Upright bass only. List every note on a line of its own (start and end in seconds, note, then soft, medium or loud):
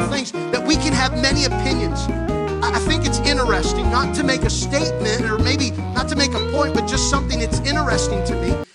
0.73 1.28 A#1 medium
1.31 2.23 A#1 medium
2.29 2.83 D#2 medium
2.87 3.78 G#1 medium
3.84 4.38 D#2 medium
4.42 5.33 B1 medium
5.40 5.94 F#2 medium
5.98 6.89 E2 medium
6.94 7.48 B1 medium
7.52 8.43 A#1 medium
8.49 8.64 F2 medium